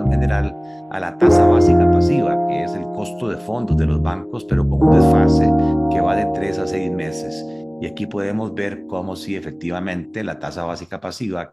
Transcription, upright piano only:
0, 0, Header, 1, 2, 480
1, 0, Start_track
1, 0, Tempo, 810811
1, 987, Time_signature, 4, 2, 24, 8
1, 6651, End_track
2, 0, Start_track
2, 0, Title_t, "Upright piano"
2, 0, Program_c, 0, 0
2, 0, Control_c, 0, 64, 127
2, 0, Note_on_c, 0, 51, 65
2, 0, Note_on_c, 0, 63, 61
2, 0, Note_on_c, 0, 66, 57
2, 0, Note_on_c, 0, 73, 57
2, 0, Note_on_c, 0, 77, 83
2, 710, Note_off_c, 0, 51, 0
2, 717, Note_off_c, 0, 63, 0
2, 719, Note_on_c, 0, 53, 71
2, 725, Note_off_c, 0, 66, 0
2, 732, Note_off_c, 0, 73, 0
2, 735, Note_on_c, 0, 63, 67
2, 740, Note_off_c, 0, 77, 0
2, 750, Note_on_c, 0, 68, 62
2, 754, Control_c, 0, 64, 0
2, 766, Note_on_c, 0, 72, 61
2, 780, Note_on_c, 0, 77, 79
2, 860, Control_c, 0, 64, 127
2, 2629, Note_off_c, 0, 53, 0
2, 2637, Note_off_c, 0, 63, 0
2, 2645, Note_off_c, 0, 68, 0
2, 2653, Note_off_c, 0, 72, 0
2, 2660, Note_off_c, 0, 77, 0
2, 2849, Note_on_c, 0, 51, 75
2, 2880, Note_on_c, 0, 58, 74
2, 2909, Note_on_c, 0, 61, 72
2, 2914, Control_c, 0, 64, 0
2, 2939, Note_on_c, 0, 66, 68
2, 2970, Note_on_c, 0, 77, 80
2, 3004, Control_c, 0, 64, 127
2, 5209, Note_off_c, 0, 51, 0
2, 5240, Note_off_c, 0, 58, 0
2, 5270, Note_off_c, 0, 61, 0
2, 5300, Note_off_c, 0, 66, 0
2, 5331, Note_off_c, 0, 77, 0
2, 6314, Control_c, 0, 64, 0
2, 6651, End_track
0, 0, End_of_file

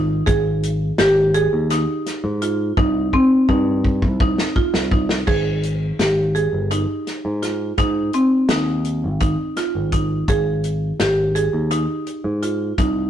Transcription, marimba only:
0, 0, Header, 1, 2, 480
1, 0, Start_track
1, 0, Key_signature, -4, "major"
1, 0, Tempo, 715137
1, 187, Time_signature, 7, 3, 24, 8
1, 8791, End_track
2, 0, Start_track
2, 0, Title_t, "Marimba"
2, 0, Program_c, 0, 12
2, 0, Note_on_c, 0, 63, 64
2, 80, Note_off_c, 0, 63, 0
2, 177, Note_on_c, 0, 68, 79
2, 452, Note_off_c, 0, 68, 0
2, 664, Note_on_c, 0, 67, 84
2, 801, Note_off_c, 0, 67, 0
2, 902, Note_on_c, 0, 68, 77
2, 1039, Note_off_c, 0, 68, 0
2, 1147, Note_on_c, 0, 63, 69
2, 1419, Note_off_c, 0, 63, 0
2, 1623, Note_on_c, 0, 65, 63
2, 1760, Note_off_c, 0, 65, 0
2, 1861, Note_on_c, 0, 63, 89
2, 1998, Note_off_c, 0, 63, 0
2, 2104, Note_on_c, 0, 60, 77
2, 2240, Note_off_c, 0, 60, 0
2, 2341, Note_on_c, 0, 63, 72
2, 2614, Note_off_c, 0, 63, 0
2, 2823, Note_on_c, 0, 63, 72
2, 2959, Note_off_c, 0, 63, 0
2, 3060, Note_on_c, 0, 65, 74
2, 3197, Note_off_c, 0, 65, 0
2, 3301, Note_on_c, 0, 63, 61
2, 3438, Note_off_c, 0, 63, 0
2, 3538, Note_on_c, 0, 68, 73
2, 3812, Note_off_c, 0, 68, 0
2, 4023, Note_on_c, 0, 67, 61
2, 4159, Note_off_c, 0, 67, 0
2, 4261, Note_on_c, 0, 68, 70
2, 4398, Note_off_c, 0, 68, 0
2, 4503, Note_on_c, 0, 63, 67
2, 4775, Note_off_c, 0, 63, 0
2, 4984, Note_on_c, 0, 65, 59
2, 5119, Note_off_c, 0, 65, 0
2, 5224, Note_on_c, 0, 63, 82
2, 5359, Note_off_c, 0, 63, 0
2, 5465, Note_on_c, 0, 60, 67
2, 5600, Note_off_c, 0, 60, 0
2, 5707, Note_on_c, 0, 63, 70
2, 5979, Note_off_c, 0, 63, 0
2, 6180, Note_on_c, 0, 63, 60
2, 6317, Note_off_c, 0, 63, 0
2, 6424, Note_on_c, 0, 65, 73
2, 6560, Note_off_c, 0, 65, 0
2, 6664, Note_on_c, 0, 63, 56
2, 6800, Note_off_c, 0, 63, 0
2, 6907, Note_on_c, 0, 68, 79
2, 7179, Note_off_c, 0, 68, 0
2, 7386, Note_on_c, 0, 67, 66
2, 7521, Note_off_c, 0, 67, 0
2, 7620, Note_on_c, 0, 68, 66
2, 7757, Note_off_c, 0, 68, 0
2, 7859, Note_on_c, 0, 63, 71
2, 8133, Note_off_c, 0, 63, 0
2, 8340, Note_on_c, 0, 65, 59
2, 8477, Note_off_c, 0, 65, 0
2, 8581, Note_on_c, 0, 63, 78
2, 8718, Note_off_c, 0, 63, 0
2, 8791, End_track
0, 0, End_of_file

